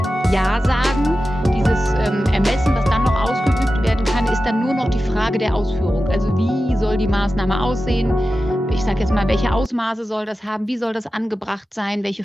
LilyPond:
<<
  \new Staff \with { instrumentName = "Flute" } { \time 4/4 \key fis \minor \tempo 4 = 149 fis''4 r4 a''4. g''8 | a''4 r4 fis''4. e''8 | fis''4 r4 a''4. fis''8 | r1 |
r1 | r1 | }
  \new Staff \with { instrumentName = "Harp" } { \time 4/4 \key fis \minor <fis'' fis'''>8 <e'' e'''>8 <fis'' fis'''>8 <e'' e'''>4 <fis'' fis'''>4. | <fis'' fis'''>8 <e'' e'''>8 <fis'' fis'''>8 <e'' e'''>4 <d'' d'''>8 <cis'' cis'''>4 | <fis'' fis'''>8 <e'' e'''>8 <fis'' fis'''>8 <e'' e'''>4 <fis'' fis'''>4. | <fis' fis''>8 <e' e''>8 <fis' fis''>8 <e' e''>4 <d' d''>8 <cis' cis''>4 |
<fis' fis''>8 <e' e''>8 <fis' fis''>8 <e' e''>4 <fis' fis''>4. | <fis' fis''>8 <e' e''>8 <fis' fis''>8 <e' e''>4 <d' d''>8 <cis' cis''>4 | }
  \new Staff \with { instrumentName = "Ambient pad" } { \clef bass \time 4/4 \key fis \minor << { fis'1~ | fis'1~ | fis'1 | fis'1~ |
fis'1 | fis'1 | } \\ { <cis fis a>1 | <cis fis a>1~ | <cis fis a>1 | <cis fis a>1~ |
<cis fis a>1~ | <cis fis a>1 | } >> }
  \new Staff \with { instrumentName = "Felt piano" } { \clef bass \time 4/4 \key fis \minor <cis fis a fis'>2.~ <cis fis a fis'>8 <cis fis a fis'>8 | <cis fis a fis'>1~ | <cis fis a fis'>1 | <cis fis a fis'>1~ |
<cis fis a fis'>2.~ <cis fis a fis'>8 <cis fis a fis'>8 | <cis fis a fis'>1 | }
  \new Staff \with { instrumentName = "808-style bass" } { \clef bass \time 4/4 \key fis \minor r8 fis,,4 fis,,2 fis,,8 | fis,,8 a,,8 r8 fis,,8. cis,16 fis,,8 fis,,8 fis,,8 | r8 a,,4 fis,,4. r4 | fis,,4 r8 fis,,8. fis,16 fis,,8 fis,,8 fis,8 |
r8 fis,,4 fis,,2 fis,,8 | fis,,8 a,,8 r8 fis,,8. cis,16 fis,,8 fis,,8 fis,,8 | }
  \new DrumStaff \with { instrumentName = "Drums" } \drummode { \time 4/4 hh8 <hho bd>8 hh8 <hh bd>8 <hc hh sn>8 hh8 hh8 <hh bd>8 | <hh bd>8 hh8 hh8 <hh bd>8 <hc hh sn>8 <hh bd>8 <hh bd>8 <hh bd>8 | hh8 <hh bd>32 hh32 hh32 hh32 hh8 <hh bd>8 <hc hh sn>8 hh8 r4 | r4 r4 r4 r4 |
r4 r4 r4 r4 | r4 r4 r4 r4 | }
>>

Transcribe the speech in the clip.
ja sagen. Dieses ähm, Ermessen, was dann noch ausgeübt werden kann, ist dann nur noch die Frage der Ausführung. Also wie soll die Maßnahme aussehen? Ich sage jetzt mal, welche Ausmaße soll das haben, wie soll das angebracht sein, welche